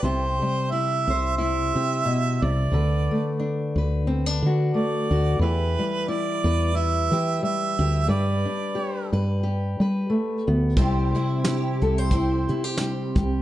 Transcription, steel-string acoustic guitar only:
Already playing: G3
0.04 C3 G4
0.42 G3
0.72 E4
1.10 C5
1.38 E4
1.76 G4
2.05 B2
2.44 C3
2.73 D3 B4
3.11 A3
3.40 D4
3.78 B4
4.07 C4
4.26 D4
4.46 F#4
4.74 A3
5.12 F#4
5.41 E3 G4
5.79 G3
6.08 E4
6.45 B4
6.75 E4
7.13 G4
7.43 G3
7.80 G4
8.08 G3 B4
8.45 D4
8.75 G4
9.13 B4
9.43 G4
9.81 B4
10.10 A3
10.47 B3
10.78 C3 G3 E4 G4 C5
11.15 G3
11.46 E4
11.82 A4
11.98 C5
12.14 E4
12.50 E4
12.64 G4
12.80 G3
13.18 G4

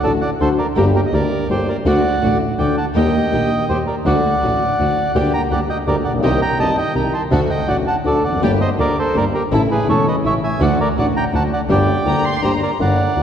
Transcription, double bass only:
0.04 A1
0.40 D2
0.77 G1
1.13 D2
1.50 G1
1.86 D2
2.22 A1
2.59 D2
2.95 D#2
3.31 A#1
3.69 D#2
4.06 D2
4.42 A1
4.79 D2
5.15 D2
5.51 D2
5.87 D2
6.04 A#1
6.23 C2
6.59 G1
6.95 C2
7.31 D2
7.68 A1
8.05 D2
8.23 F1
8.41 G1
8.79 D2
9.15 G1
9.52 A1
9.88 E1
10.25 A1
10.60 D2
10.97 A1
11.33 D2
11.69 G1
12.05 D2
12.43 G1
12.80 G1
13.16 D2

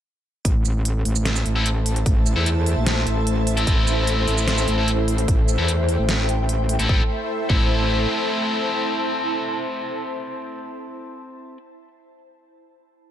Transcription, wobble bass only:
0.45 A1
0.65 A1
1.05 A1
1.46 A1
2.06 A1
2.36 E2
2.77 A#1
3.07 A1
3.67 A1
3.87 A1
4.27 A1
4.68 A1
5.28 A1
5.59 E2
5.99 A1
6.79 A1
6.89 A1
7.50 A1

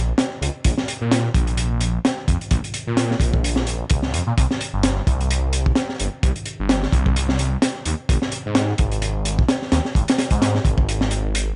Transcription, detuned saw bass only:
Already playing: A#1
0.41 C#2
0.65 A#1
1.01 A#2
1.35 A#1
2.28 F2
2.52 A#1
2.87 A#2
3.20 A#1
3.91 C#2
4.14 F2
4.27 A#2
4.38 C2
4.73 G1
5.07 C2
6.00 G1
6.23 C2
6.60 G1
6.92 C2
7.86 D#2
8.09 G#1
8.46 G#2
8.79 G#1
9.72 D#2
9.95 G#1
10.31 G#2
10.65 G#1
11.24 G#1

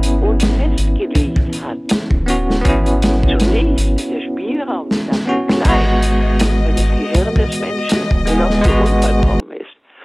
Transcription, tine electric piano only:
Already playing: B3 C#4 E4
2.26 B3 C#4 F#4
2.61 B3 C#4
2.68 E4
5.25 B3 C#4 F#4
5.62 G#3 B3
5.69 F#4
8.26 G#3 B3 G#4
8.61 G#3 B3
8.68 F#4

